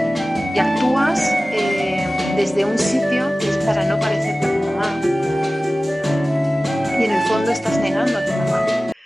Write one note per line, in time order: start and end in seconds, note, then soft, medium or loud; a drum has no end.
0.00 0.11 B1 medium
0.00 0.33 B2 soft
0.00 0.35 E3 medium
0.00 0.35 A3 medium
0.00 0.35 D4 medium
0.00 0.72 A4 medium
0.00 0.73 C#5 soft
0.00 0.74 D5 soft
0.00 0.14 E5 medium
0.00 0.75 E5 medium
0.15 0.34 F#2 medium
0.15 0.39 G5 medium
0.15 kick soft
0.15 cross-stick soft
0.15 closed hi-hat soft
0.35 1.13 F#2 medium
0.35 1.15 F#2 soft
0.35 0.59 F#5 medium
0.35 kick medium
0.35 closed hi-hat soft
0.56 1.14 E3 medium
0.56 1.14 A3 medium
0.56 1.14 D4 medium
0.56 0.97 A5 medium
0.56 closed hi-hat soft
0.74 1.16 A4 soft
0.74 1.16 C#5 soft
0.74 1.16 D5 soft
0.74 1.17 F#5 soft
0.74 cross-stick medium
0.74 closed hi-hat soft
0.96 1.19 G5 medium
0.96 kick soft
0.96 closed hi-hat soft
1.14 1.74 G#1 medium
1.14 1.96 G#2 soft
1.14 1.54 F#3 soft
1.14 1.55 C4 soft
1.14 2.74 F#4 soft
1.14 2.75 C5 soft
1.14 2.76 D5 soft
1.14 kick medium
1.14 closed hi-hat soft
1.18 1.55 D4 medium
1.18 2.77 D#4 medium
1.18 1.40 F#5 medium
1.37 1.81 F5 medium
1.37 closed hi-hat soft
1.57 2.15 F#3 soft
1.57 2.15 C4 medium
1.57 2.16 D4 medium
1.57 cross-stick medium
1.57 closed hi-hat soft
1.77 1.97 D#2 medium
1.77 2.39 F#5 medium
1.77 kick soft
1.77 closed hi-hat soft
1.98 2.75 D#2 medium
1.98 2.77 D#3 soft
1.98 kick medium
1.98 closed hi-hat soft
2.18 2.76 F#3 medium
2.18 2.76 C4 medium
2.18 2.77 D4 medium
2.18 cross-stick medium
2.18 closed hi-hat soft
2.39 closed hi-hat soft
2.59 2.83 D5 medium
2.59 kick soft
2.59 closed hi-hat soft
2.76 3.36 G1 medium
2.76 3.58 G3 soft
2.76 3.19 B3 medium
2.76 3.20 E4 soft
2.76 4.37 A4 soft
2.76 3.20 A4 soft
2.76 4.38 B4 soft
2.76 4.39 D5 soft
2.76 kick soft
2.76 cross-stick soft
2.76 closed hi-hat soft
2.76 shaker medium
2.82 3.04 E5 medium
2.82 4.40 E5 medium
2.99 3.42 D5 medium
2.99 closed hi-hat soft
2.99 shaker soft
3.20 closed hi-hat soft
3.40 3.59 D2 medium
3.40 3.98 B3 medium
3.40 3.98 E4 medium
3.40 3.98 A4 medium
3.40 3.66 D5 medium
3.40 kick soft
3.40 cross-stick medium
3.40 closed hi-hat soft
3.40 shaker medium
3.60 4.38 D2 medium
3.60 4.40 D3 soft
3.60 kick soft
3.60 closed hi-hat soft
3.60 shaker medium
3.64 4.26 E5 medium
3.81 closed hi-hat soft
3.81 shaker soft
4.01 4.28 B3 soft
4.01 4.28 E4 soft
4.01 4.28 A4 medium
4.01 cross-stick medium
4.01 closed hi-hat soft
4.21 4.63 F#5 medium
4.21 kick soft
4.21 closed hi-hat soft
4.21 shaker medium
4.39 4.99 E1 medium
4.39 5.21 E3 medium
4.39 4.82 B3 soft
4.39 4.82 D4 soft
4.39 5.18 G4 soft
4.39 4.83 G4 medium
4.39 5.21 B4 soft
4.39 5.22 D5 soft
4.39 kick medium
4.39 closed hi-hat soft
4.39 shaker medium
4.45 5.23 F#6 medium
4.62 5.82 G5 medium
4.62 closed hi-hat soft
4.62 shaker soft
4.83 cross-stick medium
4.83 closed hi-hat soft
5.02 5.22 C#2 medium
5.02 5.60 C#4 medium
5.02 5.61 F4 medium
5.02 5.61 G4 medium
5.02 kick soft
5.02 closed hi-hat soft
5.02 shaker medium
5.20 6.00 D#2 medium
5.20 6.02 D#3 soft
5.20 6.01 G4 medium
5.20 6.02 A#4 medium
5.20 kick medium
5.20 closed hi-hat soft
5.20 shaker medium
5.24 6.03 C#5 soft
5.24 6.04 F5 medium
5.43 cross-stick medium
5.43 closed hi-hat soft
5.43 shaker soft
5.63 5.89 C#4 medium
5.63 5.90 F4 soft
5.63 5.90 G4 medium
5.63 closed hi-hat soft
5.63 shaker medium
5.83 6.23 D5 medium
5.83 kick soft
5.83 closed hi-hat soft
5.83 shaker medium
6.01 6.61 D2 medium
6.01 6.83 D3 medium
6.01 6.62 F#3 soft
6.01 6.62 C#4 medium
6.01 6.62 E4 medium
6.01 8.42 F#4 soft
6.01 8.44 A4 soft
6.01 kick soft
6.01 cross-stick soft
6.01 closed hi-hat soft
6.01 shaker medium
6.06 8.45 E5 medium
6.06 8.45 C#6 soft
6.24 6.69 E5 medium
6.24 closed hi-hat soft
6.24 shaker soft
6.44 closed hi-hat soft
6.64 6.84 A1 medium
6.64 7.22 F#3 medium
6.64 7.22 C#4 medium
6.64 7.22 E4 medium
6.64 6.90 G5 medium
6.64 kick soft
6.64 cross-stick soft
6.64 closed hi-hat soft
6.64 shaker medium
6.84 7.62 A1 medium
6.84 7.64 A2 soft
6.84 kick medium
6.84 closed hi-hat medium
6.84 shaker medium
6.88 7.07 F#5 medium
7.05 7.45 A5 medium
7.05 closed hi-hat soft
7.05 shaker soft
7.25 7.52 F#3 medium
7.25 7.52 C#4 medium
7.25 7.52 E4 medium
7.25 cross-stick medium
7.25 closed hi-hat soft
7.45 7.55 F#5 medium
7.45 kick soft
7.45 closed hi-hat soft
7.45 shaker medium
7.65 8.23 D2 medium
7.65 8.45 D3 soft
7.65 8.06 F#3 medium
7.65 8.06 C#4 medium
7.65 8.07 E4 medium
7.65 kick soft
7.65 closed hi-hat soft
7.65 shaker medium
7.69 7.87 E5 medium
7.86 8.32 D5 medium
7.86 closed hi-hat soft
7.86 shaker soft
8.06 cross-stick soft
8.06 closed hi-hat soft
8.06 shaker medium
8.26 8.46 C#2 medium
8.26 8.85 F#3 medium
8.26 8.85 A3 medium
8.26 8.90 E5 medium
8.26 kick soft
8.26 closed hi-hat soft
8.26 shaker medium
8.45 8.92 B1 medium
8.45 8.92 B2 soft
8.45 8.92 F#4 soft
8.45 8.92 A4 soft
8.45 8.92 C#5 soft
8.45 kick soft
8.45 closed hi-hat medium
8.45 shaker medium
8.51 8.92 D#6 medium
8.67 cross-stick medium
8.67 closed hi-hat soft
8.67 shaker soft
8.88 8.92 F#3 soft
8.88 8.92 A3 soft
8.88 8.92 D#4 soft
8.88 closed hi-hat soft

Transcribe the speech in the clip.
y actúas eh, desde un sitio que es para no parecerte a tu mamá y en el fondo estás negando a tu mamá